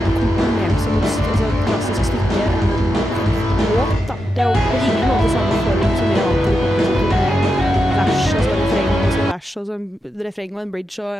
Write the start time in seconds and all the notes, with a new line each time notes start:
0.05 E1 E2 B2 E3, kick, open hi-hat
0.22 E1, kick
0.36 B1 E2 B2 E3, snare, open hi-hat
0.53 E1 E2 B2 E3
0.69 D2 D3 A3 D4, kick, open hi-hat
0.86 D2
0.94 kick
1.01 D2 D3 A3 D4, snare, open hi-hat
1.17 D2 D3 A3 D4, kick
1.33 D2 D3 A3 D4, kick, open hi-hat
1.50 D2, kick
1.65 A2 D3 A3 D4, snare, open hi-hat
1.81 E1 E2 B2 E3
1.97 E1 E2 B2 E3, kick, open hi-hat
2.13 E1
2.22 kick
2.29 E1 E2 B2 E3, snare, open hi-hat
2.45 E1 E2 B2 E3, kick
2.61 E1 E2 B2 E3, kick, open hi-hat
2.78 E1, kick
2.93 B1 E2 B2 E3, snare, open hi-hat
3.09 E1 E2 B2 E3
3.25 A1 A2 E3 A3, kick, open hi-hat
3.42 A1
3.50 kick
3.58 A1 A2 E3 A3, snare, open hi-hat
3.74 A1 A2 E3 A3, kick
3.90 kick, crash
4.39 F#4 F#5
4.54 E1 E2 B2 E3 G#4 G#5, kick, crash
4.70 E1 E2 B2 E3 E4 E5
4.86 E1 E2 B2 E3, snare, open hi-hat
5.02 E1 E2 B2 E3 F#4 F#5, kick
5.18 C#2 E2 B2 E3 E4 E5, kick, open hi-hat
5.35 B1 E2 B2 E3
5.50 B1 E2 B2 E3, snare, open hi-hat
5.67 E1 E2 B2 E3, kick
5.82 E1 E2 B2 E3 E4 E5, kick, open hi-hat
5.98 E1 E2 B2 E3 E4 E5
6.14 E1 E2 B2 E3 B3 B4, snare, open hi-hat
6.30 C#2 E2 B2 E3, kick
6.46 E1 E2 B2 E3, kick, open hi-hat
6.62 E1 E2 B2 E3
6.78 E1 E2 B2 E3, snare, open hi-hat
6.95 E1 E2 B2 E3 B4 B5, kick
7.10 F#1 F#2 C#3 F#3 F#4 F#5, kick, crash
7.27 F#1 F#2 C#3 F#3 G#4 G#5
7.42 F#1 F#2 C#3 F#3, snare, open hi-hat
7.58 F#1 F#2 C#3 F#3 F#4 F#5, kick
7.74 E1 F#2 C#3 F#3, kick, open hi-hat
7.90 C#2 F#2 C#3 F#3 F#4 F#5
8.05 C#2 F#2 C#3 F#3 F#4 F#5, snare, open hi-hat
8.22 G#1 F#2 C#3 F#3 D#4 D#5, kick
8.39 A1 A2 E3 A3 C#4 C#5, kick, open hi-hat
8.55 A1 A2 E3 A3
8.70 A1 A2 E3 A3, snare, open hi-hat
8.87 F#2 A2 E3 A3, kick
9.03 A1 A2 E3 A3, kick, open hi-hat
9.18 A1 A2 E3 A3